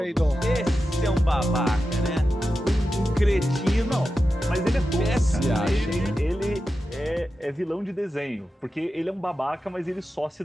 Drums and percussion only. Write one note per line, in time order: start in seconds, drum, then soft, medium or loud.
0.17 kick loud
0.17 closed hi-hat soft
0.17 shaker soft
0.30 closed hi-hat soft
0.30 shaker soft
0.42 cross-stick medium
0.42 open hi-hat loud
0.42 shaker medium
0.55 closed hi-hat medium
0.55 shaker soft
0.67 kick loud
0.67 snare loud
0.67 closed hi-hat medium
0.67 shaker soft
0.81 closed hi-hat soft
0.81 shaker soft
0.92 open hi-hat loud
0.92 shaker medium
1.05 closed hi-hat medium
1.05 shaker soft
1.17 kick loud
1.17 closed hi-hat medium
1.17 shaker soft
1.31 closed hi-hat soft
1.31 shaker soft
1.42 open hi-hat loud
1.42 shaker medium
1.55 cross-stick medium
1.55 closed hi-hat medium
1.55 shaker soft
1.67 kick loud
1.67 snare loud
1.67 closed hi-hat medium
1.67 shaker soft
1.80 closed hi-hat soft
1.80 shaker soft
1.92 open hi-hat loud
1.92 shaker medium
2.06 cross-stick medium
2.06 closed hi-hat medium
2.06 shaker soft
2.17 kick loud
2.17 closed hi-hat soft
2.17 shaker soft
2.30 closed hi-hat soft
2.30 shaker soft
2.42 cross-stick medium
2.42 open hi-hat loud
2.42 shaker medium
2.56 closed hi-hat medium
2.56 shaker soft
2.67 kick loud
2.67 snare loud
2.67 closed hi-hat medium
2.67 shaker soft
2.81 closed hi-hat soft
2.81 shaker soft
2.92 open hi-hat loud
2.92 shaker medium
3.06 closed hi-hat medium
3.06 shaker soft
3.17 kick loud
3.17 closed hi-hat medium
3.17 shaker soft
3.30 closed hi-hat soft
3.30 shaker soft
3.42 open hi-hat loud
3.42 shaker medium
3.55 cross-stick medium
3.55 closed hi-hat medium
3.55 shaker soft
3.67 kick loud
3.67 snare loud
3.67 closed hi-hat medium
3.67 shaker soft
3.80 closed hi-hat soft
3.80 shaker soft
3.92 open hi-hat loud
3.92 shaker medium
4.05 cross-stick medium
4.05 closed hi-hat medium
4.05 shaker soft
4.17 kick loud
4.17 closed hi-hat soft
4.17 shaker soft
4.31 closed hi-hat soft
4.31 shaker soft
4.42 cross-stick medium
4.42 open hi-hat loud
4.42 shaker medium
4.55 closed hi-hat medium
4.55 shaker soft
4.67 kick loud
4.67 snare loud
4.67 closed hi-hat medium
4.67 shaker soft
4.80 closed hi-hat soft
4.80 shaker soft
4.92 open hi-hat loud
4.92 shaker medium
5.05 closed hi-hat soft
5.05 shaker soft
5.17 kick loud
5.17 closed hi-hat medium
5.17 shaker soft
5.30 closed hi-hat soft
5.30 shaker soft
5.42 open hi-hat loud
5.42 shaker medium
5.56 cross-stick medium
5.56 closed hi-hat medium
5.56 shaker soft
5.67 kick loud
5.67 snare loud
5.67 closed hi-hat soft
5.67 shaker soft
5.81 closed hi-hat soft
5.81 shaker soft
5.92 open hi-hat loud
5.92 shaker medium
6.06 cross-stick medium
6.06 closed hi-hat medium
6.06 shaker soft
6.17 kick loud
6.17 closed hi-hat soft
6.17 shaker soft
6.31 closed hi-hat soft
6.31 shaker soft
6.42 cross-stick medium
6.42 open hi-hat loud
6.42 shaker medium
6.56 closed hi-hat medium
6.56 shaker soft
6.67 kick loud
6.67 snare loud
6.67 closed hi-hat medium
6.67 shaker soft
6.81 closed hi-hat soft
6.81 shaker soft
6.92 open hi-hat loud
6.92 shaker medium
7.06 closed hi-hat medium
7.06 shaker soft
7.17 kick loud
7.17 closed hi-hat medium
7.17 shaker soft
7.30 closed hi-hat soft
7.30 shaker soft
7.42 open hi-hat loud
7.42 shaker medium
7.55 cross-stick medium
7.55 closed hi-hat medium
7.55 shaker soft
7.67 kick loud
7.67 snare loud
7.67 closed hi-hat soft
7.67 shaker soft
7.81 closed hi-hat soft
7.81 shaker soft
7.92 open hi-hat loud
7.92 shaker medium
8.06 cross-stick medium
8.06 closed hi-hat medium
8.06 shaker soft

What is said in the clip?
Eidolon. Esse é um babaca, né? Um, um cretino. Não, mas ele é tosco. Se acha, ele, né? ele é, é vilão de desenho, porque ele é um babaca, mas ele só se